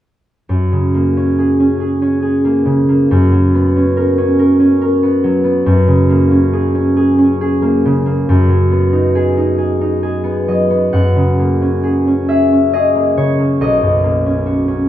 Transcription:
0.49 F#2
0.72 C#3
0.94 A#3
1.17 C#4
1.38 G#4
1.60 C#4
1.80 G#4
2.02 C#4
2.22 G#4
2.45 A#3
2.65 C#3
2.89 A#3
3.11 F#2
3.32 F#3
3.54 B3
3.76 C#4
3.97 A#4
4.18 C#4
4.39 A#4
4.60 C#4
4.82 A#4
5.03 B3
5.24 F#3
5.44 B3
5.66 F#2
5.87 C#3
6.09 A#3
6.31 C#4
6.53 G#4
6.75 C#4
6.97 G#4
7.18 C#4
7.41 G#4
7.62 A#3
7.85 C#3
8.06 A#3
8.29 F#2
8.49 F#3
8.71 B3
8.93 D#4
9.15 G#4
9.37 D#4
9.58 G#4
9.81 D#4
10.03 G#4
10.24 B3
10.48 F#3 D#5
10.70 B3
10.93 F#2 F#5
11.16 C#3
11.39 A#3
11.62 C#4
11.83 G#4
12.07 C#4
12.29 G#4 E5
12.52 C#4
12.73 G#4 D#5
12.95 A#3
13.17 C#3 C#5
13.39 A#3
13.61 B1 D#5
13.82 F#2
14.04 A#3
14.26 C#4
14.46 F#4
14.68 C#4

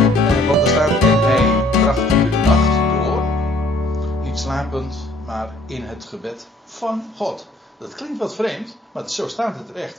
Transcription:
Already playing: A1 B4
0.15 A3 C#4 G4
0.29 E1 E3 B3 D4 G4
0.54 D5
0.66 E3 B3 D4 G4
0.87 B3 D4 G4 B4
1.01 A1 C#3 E3 A3 C#4 G4 C#5
1.22 A3 C#4 G4
1.37 B1 B2 F#3 A3 D#4 F#4
1.73 B2 F#3 A3 D#4 F#4
1.96 A3 D#4 F#4
2.10 A1 C#3 E3 A3 C#4 G4
2.32 A3 C#4 G4
2.44 D2 D3 F#3 A3 F#4 D5

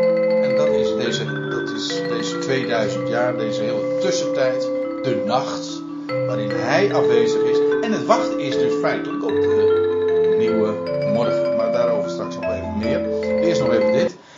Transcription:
Already playing: F3 A3
0.03 C5
0.08 E4 C5
0.17 C5
0.23 C5
0.28 A3 C5
0.37 C5
0.44 E4 C5
0.50 C5
0.57 C5
0.67 A3 A4
0.85 E4
1.06 D3 G4
1.13 G4
1.21 G4
1.26 D4 G4
1.36 G4
1.44 F4 G4
1.52 G4
1.60 G4
1.67 D4 G4
1.75 G4
1.90 F3 B4
1.97 B4
2.05 B4
2.10 D4 B4
2.20 B4
2.27 B4
2.32 F4 B4
2.42 B4
2.49 B4
2.54 D4 B4
2.64 B4
2.74 C3 C5
2.81 C5
2.87 C5
2.95 D4 C5
3.01 C5
3.08 C5
3.15 E4 C5
3.22 C5
3.29 C5
3.36 D4 C5
3.43 C5
3.49 C5
3.55 C5
3.60 E3 C5
3.70 C5
3.77 C5
3.82 D4 C5
3.91 C5
3.98 E4 C5
4.05 C5
4.12 C5
4.20 D4 C5
4.27 C5
4.34 C5
4.41 C4 C5
4.47 C5
4.54 C5
4.61 D4 C5
4.68 C5
4.75 C5
4.83 E4 C5
4.91 C5
4.98 C5
5.04 D4 C5
5.12 C5
5.27 E3
5.47 D4
5.69 E4
5.89 D4
6.09 C3 C5
6.30 D4
6.50 E4 B4
6.70 D4
6.91 E3 A4
6.97 A4
7.04 A4
7.11 D4 A4
7.18 A4
7.25 A4
7.31 E4 A4
7.41 A4
7.47 A4
7.52 D4 A4
7.62 A4
7.71 C4 G4
7.92 D4
8.11 E4 C5
8.31 D4
8.51 E3 A4
8.71 D4
8.90 E4 G4
9.10 D4
9.29 G2 A4
9.37 A4
9.44 A4
9.49 C4 A4
9.60 A4
9.68 F4 A4
9.77 A4
9.84 A4
9.91 C4 A4
10.02 A4
10.08 F3 A4
10.16 A4
10.24 A4
10.28 C4
10.32 A4
10.40 A4
10.48 F4 C5
10.68 C4
10.87 D3 D5
10.94 D5
11.02 D5
11.07 C4 D5
11.15 D5
11.23 F4 D5
11.30 D5
11.37 D5
11.45 C4 D5
11.52 D5
11.60 D5
11.65 F3 D5
11.74 D5
11.81 C4 D5
11.88 D5
11.96 D5
12.04 F4
12.24 C4
12.42 F2 E5
12.64 A3
12.83 E4 D5
13.04 A4
13.23 A3 C5
13.31 C5
13.38 C5
13.43 A4 C5
13.52 C5
13.59 E4 C5
13.66 C5
13.74 C5
13.81 A3 C5
13.89 C5
14.00 C3 B4

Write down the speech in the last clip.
En dat is deze, dat is deze 2000 jaar, deze hele tussentijd, de nacht, waarin hij afwezig is. En het wachten is dus feitelijk op de nieuwe morgen. Maar daarover straks nog even meer. Eerst nog even dit.